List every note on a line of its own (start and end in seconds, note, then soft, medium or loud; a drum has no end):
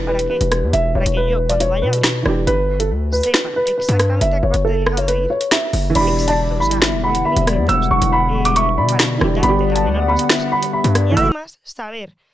0.00 0.28 E1 loud
0.00 2.19 E3 medium
0.00 2.22 D4 medium
0.00 2.24 G4 medium
0.08 0.26 B4 medium
0.19 closed hi-hat medium
0.30 0.71 B4 medium
0.41 0.64 E1 loud
0.41 closed hi-hat medium
0.52 cross-stick medium
0.52 closed hi-hat medium
0.63 0.73 E2 loud
0.73 0.94 E1 loud
0.73 0.91 E5 loud
0.73 closed hi-hat medium
0.95 1.06 E1 loud
0.95 1.13 C#5 medium
1.06 1.84 E1 loud
1.06 closed hi-hat medium
1.17 1.48 B4 medium
1.49 1.58 D5 medium
1.49 closed hi-hat medium
1.60 1.78 C#5 medium
1.60 closed hi-hat medium
1.82 2.23 B2 loud
1.82 2.43 B4 medium
1.93 closed hi-hat medium
2.03 finger snap medium
2.03 snare loud
2.03 closed hi-hat medium
2.23 2.46 E1 loud
2.23 2.46 E3 medium
2.23 2.47 D4 medium
2.23 cross-stick medium
2.28 2.49 G4 medium
2.47 2.92 G1 loud
2.47 2.78 B4 loud
2.47 closed hi-hat medium
2.80 2.89 A4 medium
2.80 closed hi-hat medium
2.91 3.22 D2 loud
3.13 3.53 B4 medium
3.23 closed hi-hat medium
3.34 finger snap medium
3.34 snare loud
3.34 closed hi-hat medium
3.56 3.74 B4 medium
3.67 closed hi-hat medium
3.78 4.19 B4 medium
3.89 4.20 G2 loud
3.89 closed hi-hat medium
3.99 cross-stick loud
3.99 closed hi-hat medium
4.21 4.42 F#1 loud
4.21 4.39 E5 medium
4.21 closed hi-hat medium
4.43 4.53 F#1 loud
4.43 4.60 C#5 medium
4.54 5.27 F#1 loud
4.54 closed hi-hat medium
4.65 4.95 A4 medium
4.87 cross-stick loud
4.97 5.06 C#5 medium
4.97 closed hi-hat medium
5.08 5.26 B4 medium
5.08 closed hi-hat medium
5.30 5.48 C#5 medium
5.41 closed hi-hat medium
5.51 5.93 E5 medium
5.51 finger snap medium
5.51 snare loud
5.51 closed hi-hat medium
5.73 5.94 F#1 loud
5.73 open hi-hat medium
5.90 9.15 E3 medium
5.95 6.62 E1 loud
5.95 11.13 D3 medium
5.95 11.13 G3 medium
5.95 9.40 B3 medium
5.95 9.17 D4 medium
5.95 9.40 E4 medium
5.95 6.78 D5 loud
5.95 6.26 B5 loud
5.95 closed hi-hat medium
5.95 crash loud
6.01 9.20 G4 medium
6.28 6.37 A5 medium
6.28 closed hi-hat medium
6.60 6.94 G1 loud
6.60 7.01 B5 medium
6.71 closed hi-hat medium
6.82 7.03 E5 medium
6.82 finger snap medium
6.82 snare loud
6.82 closed hi-hat medium
6.93 7.24 E1 loud
7.04 7.25 F#5 medium
7.04 7.21 B5 medium
7.15 closed hi-hat medium
7.25 7.46 E5 medium
7.25 7.66 B5 medium
7.36 7.60 E1 loud
7.36 closed hi-hat medium
7.47 7.68 D5 medium
7.47 cross-stick medium
7.47 closed hi-hat medium
7.58 7.69 E2 loud
7.69 7.90 E1 loud
7.69 8.52 F#5 loud
7.69 7.86 E6 loud
7.69 closed hi-hat medium
7.91 8.01 E1 loud
7.91 8.08 C#6 medium
8.02 8.79 E1 loud
8.02 closed hi-hat medium
8.12 8.43 B5 medium
8.45 8.54 D6 medium
8.45 closed hi-hat medium
8.56 8.77 E5 medium
8.56 8.74 C#6 medium
8.56 closed hi-hat medium
8.78 9.19 B2 loud
8.78 9.39 D5 medium
8.78 9.39 B5 medium
8.89 closed hi-hat medium
8.99 finger snap medium
8.99 snare loud
8.99 closed hi-hat medium
9.18 9.42 E1 loud
9.18 9.42 E3 medium
9.18 9.43 D4 medium
9.18 cross-stick loud
9.24 9.44 G4 medium
9.38 11.11 F#4 medium
9.43 9.88 G1 loud
9.43 11.15 B3 medium
9.43 11.13 B3 medium
9.43 10.26 D5 loud
9.43 11.15 F#5 medium
9.43 9.74 B5 loud
9.43 closed hi-hat medium
9.49 11.16 G4 medium
9.76 9.84 A5 medium
9.76 closed hi-hat medium
9.86 10.17 D2 loud
10.08 10.49 B5 medium
10.19 closed hi-hat medium
10.29 10.51 E5 medium
10.29 finger snap medium
10.29 snare loud
10.29 closed hi-hat medium
10.52 10.72 F#5 medium
10.52 10.69 B5 medium
10.63 closed hi-hat medium
10.73 10.94 E5 medium
10.73 11.14 B5 medium
10.84 11.16 G2 loud
10.84 closed hi-hat medium
10.95 11.16 D5 medium
10.95 cross-stick medium
10.95 closed hi-hat medium
11.11 11.32 E3 medium
11.17 11.32 F#1 loud
11.17 11.32 C#3 medium
11.17 11.32 F#3 medium
11.17 11.32 A3 medium
11.17 11.32 E4 medium
11.17 11.32 F#5 loud
11.17 11.32 E6 loud
11.17 closed hi-hat medium
11.22 11.32 F#4 medium